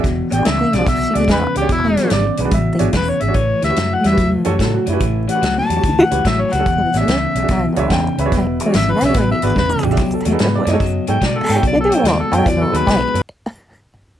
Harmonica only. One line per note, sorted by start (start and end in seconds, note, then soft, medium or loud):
0.33 0.49 G5 medium
0.48 0.76 E5 medium
0.75 0.87 D5 medium
0.88 1.19 E5 medium
1.17 1.29 D5 medium
1.31 1.56 B4 medium
1.57 1.70 G4 medium
1.72 2.11 E4 medium
2.97 3.11 B4 loud
3.09 3.23 C#5 medium
3.22 3.37 E5 medium
3.35 3.62 C#5 medium
3.64 3.95 E5 medium
3.94 4.09 F#5 medium
4.07 4.28 E5 loud
5.31 5.56 F#5 medium
5.59 6.02 A5 loud
6.01 6.29 F#5 medium
6.28 6.43 E5 medium
6.41 6.55 C#5 medium
6.54 6.99 F#5 loud
6.98 7.76 E5 medium
8.77 8.93 E5 medium
8.91 9.03 B4 medium
9.05 9.20 E5 medium
9.18 9.30 B4 medium
9.31 9.47 E5 medium
9.46 9.57 B4 medium
9.59 9.84 B4 medium
11.10 11.27 G5 loud
11.25 11.41 D5 medium
11.40 11.55 A4 medium
11.54 11.65 G5 medium
11.67 11.79 D5 medium
11.81 11.96 A4 medium
11.95 12.10 G5 medium
12.08 12.23 D5 medium
12.21 12.37 A4 medium
12.35 12.50 G5 medium
12.49 12.64 D5 medium
12.63 12.79 A4 loud
12.77 13.22 B4 loud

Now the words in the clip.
すごく今不思議な感じになっています。うん。そうですね。あのはい恋しないように気をつけていきたいと思います。いやでもあのはい。